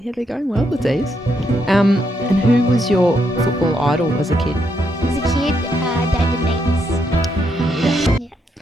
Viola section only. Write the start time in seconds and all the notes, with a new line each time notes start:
0.56 B3 D4
0.81 B3 C4
1.04 B3 D4
1.28 B3
1.51 B3 D4
1.73 B3 C4
1.97 B3 D4
2.22 B3
2.44 B3 D4
2.68 B3 C4
2.90 B3 D4
3.14 B3
3.37 B3 D4
3.62 B3 C4
3.86 B3 D4
4.09 B3
4.32 B3 E4
4.55 B3 D4
4.79 B3 E4
5.02 B3
5.25 B3 E4
5.48 B3 D4
5.71 B3 E4
5.96 B3
6.19 B3 E4
6.43 B3 D4
6.65 B3 E4
6.89 B3
7.12 B3 E4
7.37 B3 D4
7.59 B3 E4
7.82 B3
8.06 C5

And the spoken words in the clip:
yeah, they're going well with these. Um, and who was your football idol as a kid? As a kid, uh, David Neitz. Oh, Nita. Yeah.